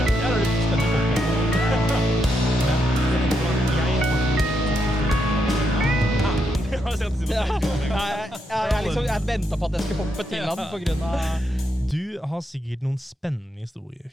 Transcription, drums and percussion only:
0.08 kick loud
0.08 ride loud
0.45 ride medium
0.80 ride medium
1.16 snare loud
1.16 ride loud
1.53 ride medium
1.89 ride medium
2.24 kick loud
2.24 crash loud
2.60 ride medium
2.96 ride medium
3.31 snare loud
3.31 ride loud
3.67 ride medium
4.04 ride medium
4.40 kick loud
4.40 ride loud
4.76 ride medium
5.11 kick medium
5.11 ride medium
5.48 snare medium
5.84 high tom medium
6.01 mid tom medium
6.19 mid tom loud
6.38 floor tom loud
6.55 kick loud
6.55 closed hi-hat medium
6.91 closed hi-hat medium
7.26 closed hi-hat medium
7.62 snare loud
7.62 closed hi-hat medium
7.99 closed hi-hat medium
8.35 closed hi-hat medium
8.71 kick loud
8.71 closed hi-hat medium
9.07 closed hi-hat medium
9.42 closed hi-hat medium
9.79 snare loud
9.79 closed hi-hat medium
10.14 closed hi-hat medium
10.50 closed hi-hat medium
10.86 kick loud
10.86 closed hi-hat medium
11.22 closed hi-hat medium
11.59 closed hi-hat medium

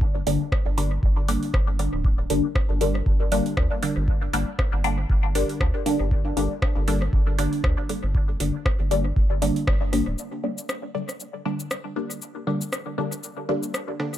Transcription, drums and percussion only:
0.01 kick loud
0.27 open hi-hat medium
0.52 kick loud
0.52 cross-stick medium
0.78 open hi-hat medium
1.03 kick loud
1.28 open hi-hat medium
1.43 open hi-hat soft
1.54 kick loud
1.54 cross-stick medium
1.79 open hi-hat medium
2.05 kick loud
2.30 open hi-hat medium
2.55 kick loud
2.55 cross-stick medium
2.81 open hi-hat medium
2.95 cross-stick soft
3.06 kick loud
3.32 open hi-hat medium
3.46 open hi-hat soft
3.57 kick loud
3.57 cross-stick medium
3.83 open hi-hat medium
4.08 kick loud
4.33 open hi-hat medium
4.59 kick loud
4.59 cross-stick medium
4.84 open hi-hat medium
5.10 kick loud
5.35 open hi-hat medium
5.49 open hi-hat soft
5.60 kick loud
5.60 cross-stick medium
5.86 open hi-hat medium
6.11 kick loud
6.37 open hi-hat medium
6.62 kick loud
6.62 cross-stick medium
6.88 open hi-hat medium
7.02 cross-stick soft
7.13 kick loud
7.39 open hi-hat medium
7.53 open hi-hat soft
7.64 kick loud
7.64 cross-stick medium
7.89 open hi-hat medium
8.15 kick loud
8.40 open hi-hat medium
8.66 kick loud
8.66 cross-stick medium
8.91 open hi-hat medium
9.16 kick loud
9.42 open hi-hat medium
9.56 open hi-hat soft
9.67 kick loud
9.67 cross-stick medium
9.93 cross-stick soft
9.93 open hi-hat medium
10.18 cabasa soft
10.58 cabasa soft
10.69 cross-stick medium
10.69 cabasa soft
11.09 cross-stick soft
11.09 cabasa soft
11.20 cabasa soft
11.60 cabasa soft
11.71 cross-stick medium
11.71 cabasa soft
12.11 cabasa soft
12.22 cabasa soft
12.61 cabasa soft
12.73 cross-stick medium
12.73 cabasa soft
13.12 cabasa soft
13.23 cabasa soft
13.63 cabasa soft
13.74 cross-stick medium
13.74 cabasa soft
14.00 cross-stick soft
14.14 cabasa soft

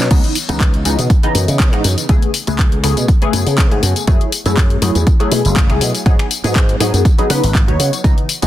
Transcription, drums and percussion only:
0.11 kick loud
0.11 closed hi-hat medium
0.11 crash medium
0.11 tambourine soft
0.24 closed hi-hat soft
0.35 open hi-hat loud
0.35 tambourine medium
0.49 closed hi-hat soft
0.49 tambourine soft
0.60 kick loud
0.60 clap loud
0.60 closed hi-hat medium
0.60 tambourine soft
0.74 closed hi-hat soft
0.85 open hi-hat loud
0.85 tambourine medium
0.99 closed hi-hat soft
0.99 tambourine soft
1.10 kick loud
1.10 closed hi-hat medium
1.10 tambourine soft
1.23 closed hi-hat soft
1.35 open hi-hat loud
1.35 tambourine medium
1.48 closed hi-hat soft
1.48 tambourine soft
1.60 kick loud
1.60 clap loud
1.60 closed hi-hat medium
1.73 finger snap medium
1.73 closed hi-hat soft
1.84 open hi-hat loud
1.84 tambourine medium
1.98 closed hi-hat soft
1.98 tambourine soft
2.09 kick loud
2.09 closed hi-hat medium
2.09 tambourine soft
2.22 closed hi-hat soft
2.34 open hi-hat loud
2.34 tambourine medium
2.47 closed hi-hat soft
2.47 tambourine soft
2.59 kick loud
2.59 clap loud
2.59 closed hi-hat medium
2.59 tambourine soft
2.72 closed hi-hat soft
2.84 finger snap medium
2.84 open hi-hat loud
2.84 tambourine medium
2.97 closed hi-hat soft
2.97 tambourine soft
3.08 kick loud
3.08 closed hi-hat medium
3.08 tambourine soft
3.22 closed hi-hat soft
3.33 open hi-hat loud
3.33 tambourine medium
3.47 open hi-hat medium
3.47 tambourine soft
3.58 kick loud
3.58 clap loud
3.58 closed hi-hat medium
3.58 tambourine soft
3.71 closed hi-hat soft
3.83 open hi-hat loud
3.83 tambourine medium
3.96 closed hi-hat soft
3.96 tambourine soft
4.07 kick loud
4.07 closed hi-hat medium
4.07 tambourine soft
4.21 closed hi-hat soft
4.32 open hi-hat loud
4.32 tambourine medium
4.46 closed hi-hat soft
4.46 tambourine soft
4.57 kick loud
4.57 clap loud
4.57 closed hi-hat medium
4.57 tambourine soft
4.70 closed hi-hat soft
4.82 open hi-hat loud
4.82 tambourine medium
4.95 closed hi-hat soft
4.95 tambourine soft
5.07 kick loud
5.07 closed hi-hat medium
5.07 tambourine soft
5.20 closed hi-hat soft
5.32 open hi-hat loud
5.32 tambourine medium
5.45 closed hi-hat soft
5.45 tambourine soft
5.56 kick loud
5.56 clap loud
5.56 closed hi-hat medium
5.70 finger snap medium
5.70 closed hi-hat soft
5.81 open hi-hat loud
5.81 tambourine medium
5.95 closed hi-hat soft
5.95 tambourine soft
6.06 kick loud
6.06 closed hi-hat medium
6.06 tambourine soft
6.19 finger snap medium
6.19 closed hi-hat soft
6.31 open hi-hat loud
6.31 tambourine medium
6.44 closed hi-hat soft
6.44 tambourine soft
6.56 kick loud
6.56 clap loud
6.56 closed hi-hat medium
6.69 closed hi-hat soft
6.80 finger snap medium
6.80 open hi-hat loud
6.80 tambourine medium
6.94 closed hi-hat soft
6.94 tambourine soft
7.05 kick loud
7.05 closed hi-hat medium
7.05 tambourine soft
7.19 closed hi-hat soft
7.30 finger snap medium
7.30 open hi-hat loud
7.30 tambourine medium
7.44 open hi-hat medium
7.44 tambourine soft
7.55 kick loud
7.55 clap loud
7.55 closed hi-hat medium
7.55 tambourine soft
7.68 closed hi-hat soft
7.80 open hi-hat loud
7.80 tambourine medium
7.93 closed hi-hat soft
7.93 tambourine soft
8.04 kick loud
8.04 closed hi-hat medium
8.04 tambourine soft
8.18 closed hi-hat soft
8.29 open hi-hat loud
8.29 tambourine medium
8.42 closed hi-hat soft
8.42 tambourine soft

